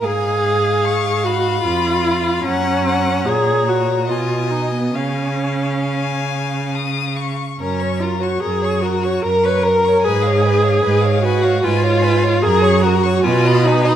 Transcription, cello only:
0.03 G#2
1.65 F2
2.44 F#2
3.26 A#2
4.10 B2
4.94 C#3
7.59 F#2
8.42 F#2
9.22 F#2
10.05 G#2
10.83 G#2
11.64 G#2
12.42 F#2
13.23 B2

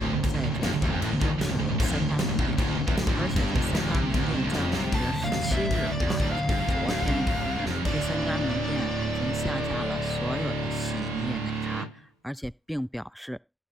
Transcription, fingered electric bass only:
Already playing: D1
0.15 D1
0.24 D1
0.34 D1
0.44 D1
0.55 D1
0.64 F1
0.74 D1
0.82 E1
0.94 F1
1.03 A1
1.13 D1
1.22 D1
1.32 muted fingered electric bass stroke
1.42 D1
1.52 D1
1.61 D1
1.70 D1
1.80 D1
1.91 F1
1.99 D1
2.10 D1
2.20 D1
2.29 D1
2.39 E1
2.49 D1
2.58 D1
2.78 D1
2.88 E1
2.98 D1
3.07 D1
3.27 D1
3.36 G1
3.56 F1
3.76 D1
3.95 C2
4.15 D1
4.35 C2
4.44 D1
4.54 F1
4.74 C2
4.92 D1
5.04 F1
5.13 D1
5.23 D1
5.32 D1
5.43 D1
5.51 E1
5.62 D1
5.71 D1
5.92 D1
6.01 E1
6.12 D1
6.20 D1
6.40 D1
6.49 G1
6.68 F1
6.88 D1
7.08 C2
7.27 D1
7.47 C2
7.57 D1
7.67 F1
7.85 D1

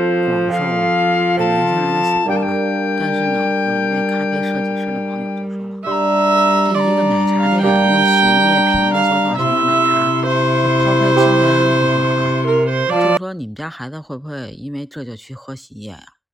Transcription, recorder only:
Already playing: C5
0.51 F5
1.38 A5
2.29 G5
2.36 A5
2.42 G5
5.86 C6
5.91 A#5
6.75 C6
6.79 A#5
7.62 A#5
9.39 C6
10.27 C6
12.91 A5

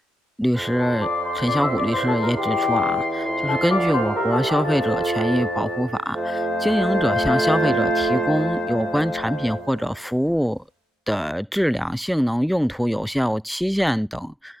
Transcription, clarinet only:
0.78 A4
1.01 D5
1.24 C5
1.47 D5
1.63 E5
1.77 D5
1.91 C5
2.07 A4
2.23 A#4
2.37 G4
3.48 A4
3.70 D5
3.93 C5
4.16 A#4
4.32 A4
4.49 G4
4.64 F4
6.15 F4

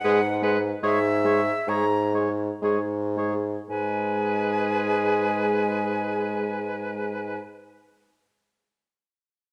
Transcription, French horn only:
0.04 G#3
0.42 G#3
0.82 G#3
1.25 G#3
1.68 G#3
2.13 G#3
2.62 G#3
3.16 G#3
3.69 G#3

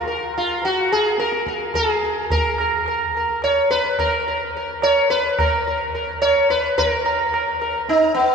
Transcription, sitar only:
0.07 A#4
0.38 F4
0.65 F#4
0.92 G#4
1.19 A#4
1.48 A#4
1.75 G#4
2.31 A#4
2.60 A#4
2.88 A#4
3.17 A#4
3.44 C#5
3.71 B4
3.99 A#4
4.28 A#4
4.57 A#4
4.83 C#5
5.10 B4
5.40 A#4
5.67 A#4
5.95 A#4
6.22 C#5
6.50 B4
6.78 A#4
7.04 A#4
7.33 A#4
7.62 A#4
7.89 D#4
8.14 B3

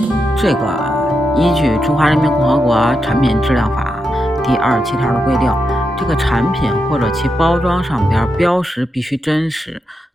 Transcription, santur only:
Already playing: C5 D5
0.10 G4
0.45 E4
0.51 F4
0.60 E4
0.78 D4
1.10 E4
1.36 G4
1.43 F4
1.75 E4
2.08 E4
2.16 D4
2.22 E4
2.41 F4
2.74 E4
2.83 F4
2.88 E4
3.03 F4 G4
4.04 A4
4.38 G4
4.48 F4 G4
4.71 F4
5.03 G4
5.31 A4 B4
5.69 G4
6.00 G4
6.35 A4
6.64 G4 A4
7.01 B4
7.98 A4

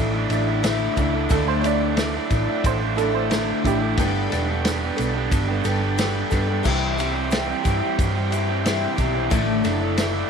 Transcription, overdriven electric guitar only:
Already playing: A3 D4 E4
0.13 A3 D4 E4
0.30 D3 A3 D4 E4
0.47 A3 D4 E4
0.63 A2 D3 A3 D4 E4
0.97 D3 A3 D4 E4
1.12 A3 D4 E4
1.28 D3 A3 D4 E4
1.62 D3 A3 D4 E4
1.80 A3 D4 E4
1.95 D3 A3 D4 E4
2.13 A3 D4 E4
2.47 A3 D4 E4
2.79 A3 D4 E4
2.96 D3 A3 D4 E4
3.11 A3 D4 E4
3.29 D3 A3 D4 E4
3.63 D3 A3 D4 E4
3.79 A3 D4 E4
3.96 G2 D3 G3 B3 D4 G4
4.29 G3 B3 D4 G4
4.47 G3 B3 D4 G4
4.64 G2 D3 G3 B3 D4 G4
4.81 G3 B3 D4 G4
5.13 G3 B3 D4 G4
5.47 G3 B3 D4 G4
5.64 G3 B3 D4 G4
5.81 G3 B3 D4 G4
5.98 G2 D3 G3 B3 D4 G4
6.31 G3 B3 D4 G4
6.49 G3 B3 D4 G4
6.65 C3 E3 G3 C4 G4
6.98 E3 G3 C4 G4
7.14 G3 C4 G4
7.31 C3 E3 G3 C4 G4
7.47 G3 C4 G4
7.81 G3 C4 G4
8.15 G3 C4 G4
8.31 E3 G3 C4 G4
8.48 G3 C4 G4
8.64 C3 E3 G3 C4 G4
8.96 E3 G3 C4 G4
9.13 G3 C4 G4
9.30 A2 D3 A3 D4 E4
9.64 D3 A3 D4 E4
9.81 A3 D4 E4
9.97 A2 D3 A3 D4 E4
10.13 A3 D4 E4

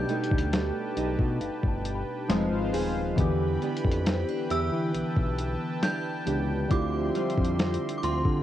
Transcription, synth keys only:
Already playing: B2 A3 D4 D#4 G4
2.29 F3 G#3 C4 D#4
3.16 D3 E3 B3
3.20 G4
6.26 E3 B3 D4 G4
6.68 D3 C4 E4 F4
6.73 G4

